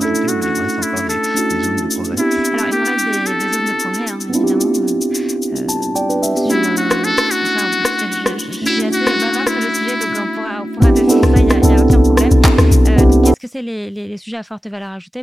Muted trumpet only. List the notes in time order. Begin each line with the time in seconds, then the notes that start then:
0.02 E4
0.28 F#4
0.42 F#4
0.83 E4
1.10 A4
2.18 E4
2.72 G4
3.26 A4
6.50 E4
6.78 F#4
7.04 A4
7.31 F#4
8.67 E4
8.94 F#4
9.48 E4